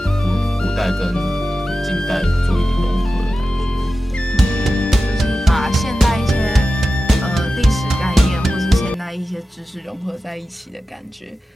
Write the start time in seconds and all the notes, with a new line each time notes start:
0.04 G1 G2 D4 D6
0.10 D#6
0.19 D6
0.34 A#3
0.60 G3 F6
1.14 D3 D4 D6
1.41 F4
1.67 G3 G6
1.96 D4
2.22 F1 F2 C4 F6
2.50 A3 D6
2.55 C6
2.77 F3
3.05 A5
3.30 C3 C4 C6
3.59 A4
3.85 F3
4.13 C4 C7
4.17 A6
4.39 G1 G2 D3 G3 A#3 D4 G4, kick, floor tom, crash
4.66 floor tom
4.92 G1 G3 A#3 D4 G4, kick, snare, clap, floor tom, tambourine
5.19 A#1 G3 A#3 D4 G4 G6, floor tom
5.46 G1 G3 A#3 D4 G4 C6, kick, floor tom
5.74 clap, floor tom
6.00 F1 G3 A#3 D4 G4 D6, kick, snare, clap, floor tom, tambourine
6.28 G3 A#3 D4 G4 A6, floor tom
6.55 C2 C3 G3 C4 D#4 G4, kick, floor tom
6.83 floor tom
7.09 C2 G3 C4 D#4 G4, kick, snare, clap, floor tom, tambourine
7.36 C4 D#4 G4 G6, floor tom
7.63 C2 G3 C4 D#4 G4 C6, kick, floor tom
7.90 clap, floor tom
8.17 C2 G3 C4 D#4 G4 F6, kick, snare, clap, floor tom, tambourine
8.23 D#6
8.44 C4 D#4 G4 A6, floor tom
8.50 G6
8.72 A#1 A#2 D3 F3 A#3 D4 A#4 D6, kick, floor tom